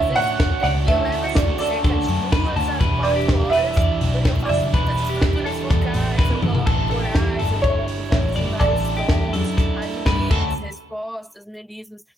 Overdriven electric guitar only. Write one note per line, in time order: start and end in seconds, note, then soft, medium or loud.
0.00 0.14 D3 medium
0.00 0.14 A3 medium
0.00 0.15 C#4 medium
0.00 0.16 F#4 medium
0.15 0.51 D3 medium
0.15 0.51 A3 medium
0.15 0.51 C#4 medium
0.15 0.50 F#4 medium
0.51 0.86 D3 medium
0.51 0.87 A3 medium
0.51 0.88 C#4 medium
0.51 0.88 F#4 medium
0.87 1.10 D3 medium
0.87 1.11 A3 medium
0.87 1.12 C#4 medium
0.87 1.13 F#4 medium
1.11 1.48 D3 medium
1.11 1.48 A3 medium
1.11 1.48 C#4 medium
1.11 1.47 F#4 medium
1.48 1.82 D3 medium
1.48 1.83 A3 medium
1.48 1.84 C#4 medium
1.48 1.84 F#4 medium
1.83 2.07 D3 medium
1.83 2.08 A3 medium
1.83 2.08 C#4 medium
1.83 2.09 F#4 medium
2.08 2.45 D3 medium
2.08 2.45 A3 medium
2.08 2.44 C#4 medium
2.08 2.44 F#4 medium
2.45 2.80 D3 medium
2.45 2.81 A3 medium
2.45 2.81 C#4 medium
2.45 2.81 F#4 medium
2.81 3.03 E3 medium
2.81 3.04 G3 medium
2.81 3.05 D4 medium
2.81 3.06 E4 medium
3.04 3.41 E3 medium
3.04 3.41 G3 medium
3.04 3.40 D4 medium
3.04 3.40 E4 medium
3.41 3.78 E2 medium
3.41 3.78 B2 medium
3.41 3.75 E3 medium
3.41 3.77 G3 medium
3.41 3.77 D4 medium
3.41 3.77 E4 medium
3.77 4.01 E3 medium
3.77 4.02 G3 medium
3.77 4.02 D4 medium
3.77 4.02 E4 medium
4.02 4.38 E2 medium
4.02 4.38 B2 medium
4.02 4.38 E3 medium
4.02 4.37 G3 medium
4.02 4.37 D4 medium
4.02 4.37 E4 medium
4.38 4.75 E2 medium
4.38 4.75 B2 medium
4.38 4.72 E3 medium
4.38 4.73 G3 medium
4.38 4.74 D4 medium
4.38 4.74 E4 medium
4.74 4.97 E3 medium
4.74 4.97 G3 medium
4.74 4.98 D4 medium
4.74 4.99 E4 medium
4.98 5.34 E3 medium
4.98 5.34 G3 medium
4.98 5.34 D4 medium
4.98 5.33 E4 medium
5.35 5.72 E2 medium
5.35 5.71 B2 medium
5.35 5.69 E3 medium
5.35 5.70 G3 medium
5.35 5.71 D4 medium
5.35 5.71 E4 medium
5.70 5.94 E3 medium
5.70 5.94 G3 medium
5.70 5.95 D4 medium
5.70 5.95 E4 medium
5.94 6.31 E2 medium
5.94 6.30 B2 medium
5.94 6.30 E3 medium
5.94 6.30 G3 medium
5.94 6.30 D4 loud
5.94 6.29 E4 loud
6.30 6.68 E2 medium
6.30 6.66 B2 medium
6.30 6.66 E3 medium
6.30 6.66 G3 medium
6.30 6.66 D4 medium
6.30 6.67 E4 medium
6.66 7.03 A2 medium
6.66 7.03 E3 medium
6.66 7.03 G3 medium
6.66 7.03 D4 medium
6.66 7.01 E4 loud
7.02 7.38 G3 soft
7.02 7.39 D4 medium
7.02 7.39 E4 medium
7.39 7.51 E3 medium
7.39 7.52 G3 medium
7.39 7.51 D4 medium
7.39 7.50 E4 medium
7.51 8.11 G3 soft
7.51 8.12 D4 medium
7.51 8.12 E4 medium
8.11 8.34 E3 medium
8.11 8.35 G3 medium
8.11 8.36 D4 medium
8.11 8.37 E4 medium
8.35 8.59 E3 medium
8.35 8.60 G3 medium
8.35 8.60 D4 medium
8.35 8.60 E4 medium
8.60 8.97 A2 medium
8.60 8.97 E3 medium
8.60 8.97 G3 medium
8.60 8.97 D4 medium
8.60 8.95 E4 medium
8.97 9.33 G3 soft
8.97 9.33 D4 soft
8.97 9.33 E4 medium
9.33 9.46 E3 medium
9.33 9.46 G3 medium
9.33 9.45 D4 medium
9.33 9.44 E4 medium
9.45 10.08 D4 medium
9.45 10.06 E4 medium
10.06 10.30 E3 medium
10.06 10.31 G3 medium
10.06 10.32 D4 medium
10.06 10.32 E4 medium
10.30 10.50 D3 medium
10.30 10.50 A3 medium
10.30 10.51 C#4 medium
10.30 10.51 F#4 medium